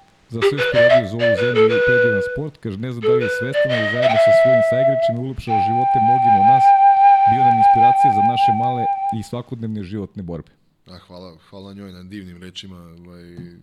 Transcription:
0.41 G4
0.57 B4
0.73 D5
0.89 E5
1.19 D5
1.36 B4
1.54 A4
1.68 B4
3.02 A4
3.19 B4
3.52 D5
3.68 D#5
4.01 E5
4.08 G5
4.13 E5
5.48 G5

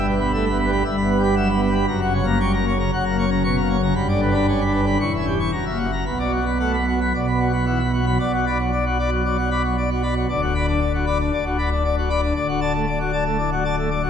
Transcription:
Already playing: G1 G2
0.00 G3
0.08 B4
0.16 B3
0.20 B5
0.33 A3 E5
0.46 B3 B5
0.59 B4
0.67 G3
0.72 B5
0.85 G1 G2 E5
0.97 B5
1.02 B3
1.10 B4
1.19 G3 B5
1.36 F#3 E5
1.49 B5
1.53 B3
1.62 B4
1.71 G3
1.75 B5
1.88 F#1 F#2 A#5
2.01 F#5
2.06 C#3
2.14 C#5
2.23 A#3
2.27 A#5
2.40 G3 C#6
2.54 A#3 A#5
2.67 C#5
2.75 C#3
2.79 A#5
2.93 F#1 F#2 F#5
3.05 A#5
3.10 A#3
3.18 C#5
3.28 C#3 A#5
3.44 B2 C#6
3.57 A#5
3.61 A#3
3.70 C#5
3.79 C#3
3.83 A#5
3.96 G1 G2 B5
4.09 D5
4.13 D3
4.22 B4
4.31 D4 B5
4.48 C#4 D5
4.61 B5
4.65 D4
4.73 B4
4.82 D3
4.86 B5
5.00 E1 E2 C#6
5.14 E5
5.18 C#4
5.26 G4
5.39 C#6
5.53 F#1 F#2 A#5
5.66 E5
5.70 A#3
5.79 F#4
5.93 A#5
6.06 B1 B2 B5
6.20 F#3 D5
6.32 F#4
6.41 B3
6.46 B5
6.60 A3 F#5
6.74 B5
6.79 B3
6.88 F#4
6.97 F#3 B5
7.15 B1 B2 D5
7.27 B5
7.32 B3
7.40 F#4
7.49 F#3 B5
7.66 E3 F#5
7.80 B5
7.84 B3
7.93 F#4
8.02 F#3
8.07 B5
8.20 B1 B2 D5
8.33 F#4
8.47 D5 B5
8.59 F#3
8.73 D5
8.86 F#4
8.99 D5 B5
9.12 F#3
9.25 F#3 D5
9.38 F#4
9.51 D5 B5
9.64 F#3
9.78 D5
9.91 F#4
10.03 D5 B5
10.16 F#3
10.29 D1 D2 D5
10.42 F#4
10.55 D5 B5
10.68 D4
10.80 D5
10.94 F#4
11.07 D5 B5
11.20 D4
11.32 D1 D2 D5
11.46 F#4
11.59 D5 B5
11.72 D4
11.84 D5
11.98 F#4
12.10 D5 B5
12.22 D4
12.36 D1 D2 D5
12.49 F#4
12.61 D5 A5
12.74 A3
12.87 D5
13.00 F#4
13.13 D5 A5
13.26 A3
13.39 A2 D5
13.52 F#4
13.65 D5 A5
13.78 A3
13.90 D5
14.03 F#4

